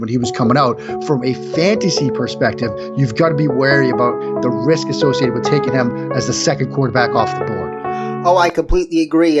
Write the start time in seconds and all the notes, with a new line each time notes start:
0.23 C#3 A3 F#4 A4
0.45 A4
0.89 F#4
1.54 C#5
1.76 B4
1.97 A4
2.19 C#5
2.62 C#5
3.27 B4
3.49 A4
3.71 G#3 E4 G#4
3.93 G#4
4.36 E4
5.01 B4
5.23 A4
5.45 G#4
5.67 B4
6.11 C#5
6.97 G#4
7.19 A3 F#4 A4
7.41 A4
7.84 F#4